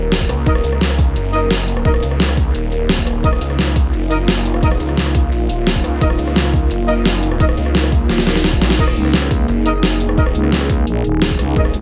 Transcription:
Already playing: D#1 A#3 D#4 A#4
0.12 snare, closed hi-hat
0.20 kick
0.29 C#2, cross-stick, closed hi-hat
0.46 D#1 D#4 A#4 D#5, kick, closed hi-hat
0.55 cross-stick
0.64 C#2, closed hi-hat
0.73 cross-stick
0.81 snare, closed hi-hat
0.90 cross-stick
0.99 kick, closed hi-hat
1.16 F#1, closed hi-hat
1.33 D#4 A#4 D#5, closed hi-hat
1.51 snare, closed hi-hat
1.68 closed hi-hat
1.77 cross-stick
1.85 D#4 A#4 D#5, kick, closed hi-hat
1.94 cross-stick
2.03 C#2, closed hi-hat
2.11 cross-stick
2.20 snare, closed hi-hat
2.29 cross-stick
2.37 kick, closed hi-hat
2.55 D#1, closed hi-hat
2.72 closed hi-hat
2.89 snare, closed hi-hat
2.98 kick
3.07 cross-stick, closed hi-hat
3.24 D#1 D#4 F4 A#4 D#5, kick, closed hi-hat
3.33 cross-stick
3.41 C#2, closed hi-hat
3.50 cross-stick
3.59 snare, closed hi-hat
3.67 cross-stick
3.76 kick, closed hi-hat
3.93 F#1, closed hi-hat
4.11 D#4 A#4 D#5, closed hi-hat
4.28 snare, closed hi-hat
4.45 closed hi-hat
4.53 F1, cross-stick
4.63 D#4 A#4 D#5, kick, closed hi-hat
4.71 cross-stick
4.80 C#2, closed hi-hat
4.89 cross-stick
4.97 snare, closed hi-hat
5.06 cross-stick
5.15 kick, closed hi-hat
5.32 A#1, closed hi-hat
5.49 D#1, closed hi-hat
5.67 snare, closed hi-hat
5.75 kick
5.84 C#2, cross-stick, closed hi-hat
6.01 D#1 D#4 A#4 D#5, kick, closed hi-hat
6.10 cross-stick
6.19 C#2, closed hi-hat
6.27 cross-stick
6.36 snare, closed hi-hat
6.45 cross-stick
6.53 kick, closed hi-hat
6.71 F#1, closed hi-hat
6.88 D#4 A#4 D#5, closed hi-hat
7.05 snare, closed hi-hat
7.23 closed hi-hat
7.31 cross-stick
7.40 D#4 A#4 D#5, kick, closed hi-hat
7.49 cross-stick
7.57 C#2, closed hi-hat
7.66 cross-stick
7.75 snare, closed hi-hat
7.83 cross-stick
7.92 kick, closed hi-hat
8.09 D#1, snare, closed hi-hat
8.18 snare
8.27 snare, closed hi-hat
8.35 snare
8.44 D#1, snare, closed hi-hat
8.53 kick
8.62 A#1, snare, closed hi-hat
8.70 snare
8.79 D#1 D#4 G#4 A#4 D#5, kick, closed hi-hat, crash
8.88 cross-stick
8.96 C#2, closed hi-hat
9.05 cross-stick
9.14 snare, closed hi-hat
9.22 cross-stick
9.31 kick, closed hi-hat
9.48 F#1, closed hi-hat
9.66 D#4 A#4 D#5, closed hi-hat
9.83 snare, closed hi-hat
10.00 closed hi-hat
10.09 cross-stick
10.18 D#4 A#4 D#5, kick, closed hi-hat
10.26 cross-stick
10.35 C#2, closed hi-hat
10.44 cross-stick
10.52 snare, closed hi-hat
10.61 cross-stick
10.70 kick, closed hi-hat
10.87 A#1, closed hi-hat
11.04 D#1, closed hi-hat
11.22 snare, closed hi-hat
11.30 kick
11.39 C#2, cross-stick, closed hi-hat
11.56 D#1 D#4 A#4 D#5, kick, closed hi-hat
11.65 cross-stick
11.74 C#2, closed hi-hat

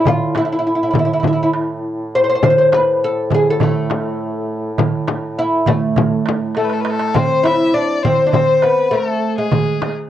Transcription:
Already playing: A2
0.05 F4, darbuka dum, frame drum
0.35 E4, darbuka tek, frame drum
0.45 E4
0.52 E4
0.59 E4
0.67 E4
0.75 E4
0.83 E4
0.91 E4, darbuka dum
0.95 frame drum
0.99 E4
1.05 E4, darbuka ka
1.13 E4
1.20 E4, darbuka dum
1.24 E4, frame drum
1.33 E4
1.39 E4, darbuka ka
1.53 darbuka tek
2.15 C5
2.24 C5
2.30 C5
2.35 C5
2.42 A2 C5, frame drum, darbuka dum
2.50 C5
2.58 C5
2.72 B4, darbuka tek, frame drum
3.04 A4
3.30 darbuka dum, frame drum
3.35 G#4
3.46 darbuka ka
3.50 A4
3.60 A3, darbuka dum, frame drum
3.77 darbuka ka
3.90 darbuka tek, frame drum
4.78 darbuka dum, frame drum
5.08 darbuka tek, frame drum
5.37 E4, darbuka ka
5.66 A3, darbuka dum, frame drum
5.81 darbuka ka
5.96 darbuka dum, frame drum
6.10 darbuka ka
6.26 darbuka tek, frame drum
6.55 A3 A4, darbuka tek
6.64 B4
6.70 A4, darbuka ka
6.80 B4
6.85 darbuka tek
6.90 A4
6.99 darbuka ka
7.14 C4 C5, darbuka dum, frame drum
7.43 E4 E5, darbuka tek, frame drum
7.74 D4 D5, darbuka ka
8.03 C4 C5, darbuka dum, frame drum
8.27 D4
8.32 C4 C5, darbuka dum, frame drum
8.48 darbuka ka
8.62 B3 B4, darbuka tek
8.91 A3 A4
9.38 G#3 G#4
9.52 darbuka dum, frame drum
9.82 darbuka tek, frame drum

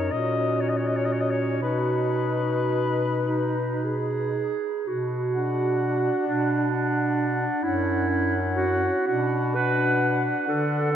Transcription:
Already playing: D#4 C#5
0.11 A#2 C#4 F#4 D#5
0.61 C#5
0.69 D#5
0.77 C#5
0.87 D#5
0.97 C#5
1.05 D#5
1.13 C#5
1.21 D#5
1.31 C#5
1.61 B2 D#4 F#4 B4
3.28 D#4
3.84 G#4
4.87 B2 F#4
5.33 D4 F#5
6.26 B2 D4
6.71 D4 F#5
7.63 F#2 C#4 E4 F#5
8.09 C#4 F#5
8.55 F#4
9.07 B2 D4 F#4 F#5
9.55 D4 B4 F#5
10.47 D3 D4 A4 F#5

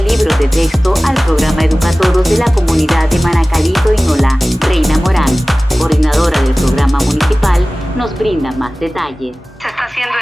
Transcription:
0.09 C#2, open hi-hat, shaker
0.20 closed hi-hat, shaker
0.31 kick, clap, closed hi-hat, shaker
0.42 closed hi-hat
0.52 G#1, open hi-hat, shaker
0.63 open hi-hat, shaker
0.74 kick, closed hi-hat, shaker
0.85 closed hi-hat
0.95 E2, open hi-hat, shaker
1.06 closed hi-hat, shaker
1.17 kick, clap, closed hi-hat, shaker
1.28 closed hi-hat
1.38 E1, open hi-hat, mid tom, shaker
1.50 closed hi-hat, mid tom, shaker
1.60 kick, closed hi-hat, shaker
1.71 closed hi-hat, mid tom
1.81 E2, open hi-hat, mid tom, shaker
1.92 closed hi-hat, shaker
2.03 kick, clap, closed hi-hat, shaker
2.14 closed hi-hat
2.25 E2, open hi-hat, shaker
2.36 closed hi-hat, shaker
2.47 kick, closed hi-hat, shaker
2.57 closed hi-hat
2.68 E2, open hi-hat, shaker
2.79 closed hi-hat, shaker
2.90 kick, clap, closed hi-hat, shaker
3.01 closed hi-hat
3.11 E1, open hi-hat, mid tom, shaker
3.22 closed hi-hat, shaker
3.33 kick, closed hi-hat, shaker
3.44 closed hi-hat
3.54 E2, open hi-hat, shaker
3.65 closed hi-hat, shaker
3.76 kick, clap, closed hi-hat, shaker
3.87 closed hi-hat
3.98 E2, open hi-hat, shaker
4.08 open hi-hat, shaker
4.19 kick, closed hi-hat, shaker
4.30 closed hi-hat
4.41 B1, open hi-hat, shaker
4.52 closed hi-hat, shaker
4.62 kick, clap, closed hi-hat, shaker
4.73 closed hi-hat
4.84 F#1, open hi-hat, mid tom, shaker
4.95 closed hi-hat, mid tom, shaker
5.05 kick, closed hi-hat, shaker
5.16 closed hi-hat, mid tom
5.27 B1, open hi-hat, mid tom, shaker
5.38 closed hi-hat, shaker
5.48 kick, clap, closed hi-hat, shaker
5.60 closed hi-hat
5.70 B1, open hi-hat, shaker
5.81 closed hi-hat, shaker
5.92 kick, closed hi-hat, shaker
6.03 closed hi-hat
6.13 B1, open hi-hat, shaker
6.24 closed hi-hat, shaker
6.35 kick, clap, closed hi-hat, shaker
6.46 closed hi-hat
6.57 F#1, open hi-hat, mid tom, shaker
6.67 closed hi-hat, mid tom, shaker
6.78 kick, closed hi-hat, shaker
6.89 closed hi-hat
7.00 B1, open hi-hat, shaker
7.11 closed hi-hat, shaker
7.21 kick, clap, closed hi-hat, shaker
7.32 closed hi-hat
7.43 G#1, kick, impact, shaker
7.54 shaker

